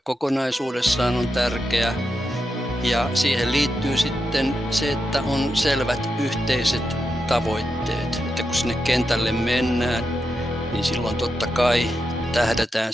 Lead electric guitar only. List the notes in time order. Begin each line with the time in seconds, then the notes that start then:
0.52 B4
0.87 D#5
1.98 C#5
2.35 B4
3.44 A4
6.36 C#5
6.72 E5
7.42 D#5
7.83 D#5
8.19 C#5
9.27 B4
12.23 C#5
12.59 D#5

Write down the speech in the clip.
kokonaisuudessaan on tärkeä. Ja siihen liittyy sitten se, että on selvät yhteiset tavoitteet, että kun sinne kentälle mennään, niin silloin totta kai tähdätään